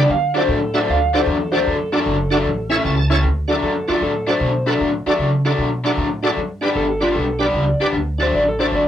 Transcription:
Already playing: G2 G3
0.00 D5
0.09 D3 F5
0.34 D3 F#3 A3 D4 F#4 A4 C5 D5
0.48 A2 A4
0.74 D3 F#3 A3 D4 F#4 A4 C5 E5
0.89 D2 F5
1.14 D3 F#3 A3 D4 F#4 A4 C5 D5
1.26 E2 A4
1.52 D3 F#3 A3 D4 F#4 A4 C5 D5
1.67 F#2 A4
1.92 D3 F#3 A3 D4 F#4 A4 D5
2.06 F#1
2.30 F#3 A3 D4 F#4 A4 D5
2.34 D3
2.46 A1
2.70 A2 E3 A3 C#4 E4 A4 C#5 E5
2.85 C#2 A5
3.10 A2 E3 A3 C#4 E4 A4 C#5 A5
3.23 D2
3.48 D3 F#3 A3 D4 F#4 A4 D5
3.62 F#2 A4
3.88 D3 F#3 A3 D4 F4 F#4 A4 D5, muted upright bass stroke
4.01 A2 A4
4.27 D3 F#3 A3 D4 F#4 A4 C5 D5
4.40 B2
4.66 D3 F#3 A3 D4 F#4 A4 B4
4.80 A2
5.06 D3 F#3 A3 D4 F#4 A4 D5, muted upright bass stroke
5.18 C#3
5.45 D3 F#3 A3 D4 F#4 A4 D5
5.58 B2
5.84 D3 F#3 A3 D4 F#4 A4 D5
5.97 A2
6.23 D3 F#3 A3 D4 F#4 A4 D5
6.37 G2
6.61 G2 G3 B3 D4 G4 B4 D5
6.75 G1 A4
7.01 G2 G3 B3 D4 F4 G4 B4 D5
7.15 B1 A4
7.39 G2 G3 B3 D4 G4 B4 D5
7.54 C#2
7.79 G2 G3 B3 D4 G4 B4 D5, muted upright bass stroke
7.93 D2
8.18 D3 F#3 A3 D4 F#4 A4 D5
8.22 C5
8.33 A1 D5
8.48 A4
8.59 D3 F#3 A3 D4 F#4 A4 C5 D5
8.72 G1 D5

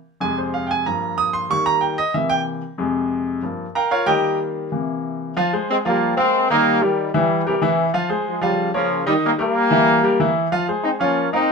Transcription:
0.20 F2 C3 G#3 G#5
0.38 C5
0.54 F5
0.67 G5
0.71 G#5
0.86 G2 F3 A#3 A#5
1.18 D#6
1.33 C6
1.50 D#3 G3 A#3 C#6
1.66 A#5
1.81 G5
1.98 D#5
2.14 C3 E3 A#3 E5
2.30 G5
2.78 F2 C3 G#3
3.42 G2 F3 A#3
3.75 A#4 F5 G5 A#5
3.91 F4 A#4 C#5 F5
4.06 D#3 G3 A#3 G4 A#4 D#5 G5
4.72 C3 E3 A#3
5.37 F3 F4 F5
5.53 G#3 G#4 C5
5.69 G#3 C4
5.84 F3 G3 A#3 F4 F5
6.17 G#3 A#3 C4 A#4 F5
6.50 D#3 G3 A#3 D#4 D#5
6.81 D#3 G3 G4 A#4
7.14 E3 G3 E4 E5
7.47 C3 E3 G3 G4 A#4
7.62 C3 E3 E4 E5
7.94 F3 F4 F5
8.09 G#3 G#4 C5
8.27 F3 G#3
8.41 C#3 F3 G3 F4 F5
8.74 C#3 F3 A#3 A#4 C#5
9.06 D#3 G3 D#4 D#5
9.24 G3 A#3
9.38 G3 A#3 G4 A#4
9.71 E3 E4 E5
10.03 G3 G4 A#4
10.20 E3 E4 E5
10.52 F3 F4 F5
10.68 G#3 G#4 C5
10.83 C4 D#4
11.00 F3 A#3 C#4 F4 F5
11.32 A#3 C4 D#4 A#4 F5

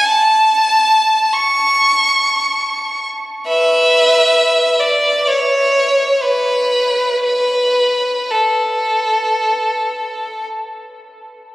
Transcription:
0.04 A5
1.33 C#6
3.47 B4 E5
4.80 D5
5.27 C#5
6.22 B4
7.24 B4
8.31 A4

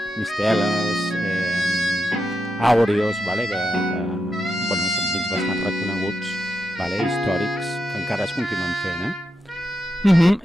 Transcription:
Already playing: D#3 A#3 C#4 F#4 C#5
0.28 D#5
0.48 A#2 F3 G#3
0.53 C#4
1.11 C#5
2.11 A2 G3 B3 C#4
2.16 G4
2.96 E5
3.52 F#5
3.73 G#2 F#3 B3 C#4
4.34 F5
5.35 F#3 B3 C#4
5.39 B4
6.21 B4
6.76 A#4
6.99 C#3 B3 F4 G#4
7.04 G#4
7.57 B4
8.41 F4
9.49 B4
10.06 A#4
10.25 F#3 A#3

